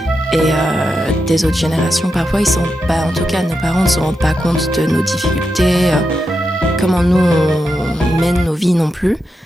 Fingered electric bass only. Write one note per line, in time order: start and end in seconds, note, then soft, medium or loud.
0.05 0.61 C2 medium
0.75 1.02 G2 medium
1.09 1.37 G2 medium
1.44 1.99 F2 medium
2.13 2.41 C2 medium
2.48 2.75 C2 medium
2.82 3.37 F2 medium
3.51 3.79 C2 medium
3.86 4.14 C2 medium
4.20 4.76 C2 medium
4.90 5.18 G2 medium
5.24 5.52 G2 medium
5.59 6.14 C2 medium
6.28 6.56 G2 medium
6.63 6.90 G2 medium
6.97 7.53 F2 medium
7.66 7.94 C2 medium
8.01 8.29 C2 medium
8.35 8.46 F2 medium